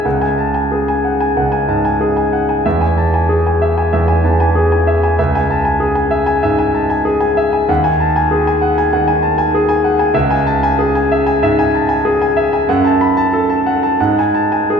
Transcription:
grand piano
0.05 C#2 F#5
0.21 G#5
0.38 A5
0.54 G#5
0.72 G#4
0.88 G#5
1.04 F#5
1.20 G#5
1.37 C#2 F#5
1.52 G#5
1.69 G#2 A5
1.85 G#5
2.01 G#4
2.17 G#5
2.33 F#5
2.49 G#5
2.66 E2 E5
2.81 G#5
2.97 A5
3.14 G#5
3.29 G#4
3.47 G#5
3.62 E5
3.78 G#5
3.93 E2 E5
4.08 G#5
4.24 E3 A5
4.40 G#5
4.55 G#4
4.72 G#5
4.87 E5
5.03 G#5
5.19 C#2 E5
5.35 G#5
5.50 A5
5.65 G#5
5.80 G#4
5.95 G#5
6.11 E5
6.26 G#5
6.43 G#2 E5
6.59 G#5
6.74 A5
6.90 G#5
7.05 G#4
7.21 G#5
7.37 E5
7.53 G#5
7.69 D#2 F#5
7.84 G#5
8.00 A5
8.16 G#5
8.31 G#4
8.47 G#5
8.62 F#5
8.78 G#5
8.93 D#3 F#5
9.08 G#5
9.23 A5
9.38 G#5
9.55 G#4
9.69 G#5
9.84 F#5
9.99 G#5
10.14 C#2 E5
10.31 G#5
10.47 A5
10.63 G#5
10.79 G#4
10.95 G#5
11.12 E5
11.27 G#5
11.43 G#2 E5
11.59 G#5
11.74 A5
11.89 G#5
12.05 G#4
12.22 G#5
12.37 E5
12.53 G#5
12.69 F#2 F#5
12.85 A5
13.01 B5
13.17 A5
13.33 A4
13.50 A5
13.66 F#5
13.83 A5
14.00 G#2 F#5
14.19 G#5
14.35 A5
14.52 G#5
14.70 G#4

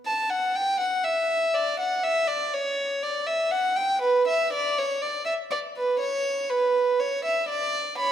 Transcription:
violin
0.06 A5
0.30 F#5
0.56 G5
0.80 F#5
1.04 E5
1.54 D5
1.80 F#5
2.04 E5
2.28 D5
2.54 C#5
3.03 D5
3.26 E5
3.51 F#5
3.76 G5
4.01 B4
4.28 E5
4.53 D5
4.78 C#5
5.02 D5
5.25 E5
5.51 D5
5.77 B4
6.00 C#5
6.50 B4
7.00 C#5
7.25 E5
7.48 D5
7.98 C#5 B5

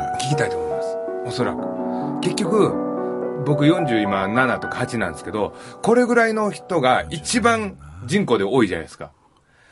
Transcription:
grand piano
Already playing: B2 A#3 F#4 A#4 E5 F#5 E6
0.32 A#4
0.71 E5
1.07 F#4
1.39 B1
1.58 F#2
1.78 B2
2.01 D3
2.23 F#3
2.45 B3
2.71 D4
2.97 F#4
3.22 B4
3.50 D5
3.79 F#5
4.05 B5
4.35 D6
4.63 F#6

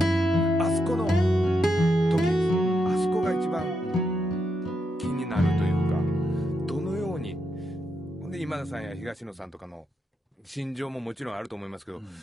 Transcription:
steel-string acoustic guitar
Already playing: F#2 C#4
0.01 E4
0.33 E3
0.71 F#4
1.07 F#2 F#4
1.43 C#4
1.64 G#4
1.77 E3
2.14 A3 F#4
2.49 F#3
2.86 D4
3.23 B3
3.58 F#4
3.76 E4
3.94 F#3
4.31 D4
4.65 B3
5.03 B3
5.35 F#2 C#3 E3
5.40 A3 C#4 F#4

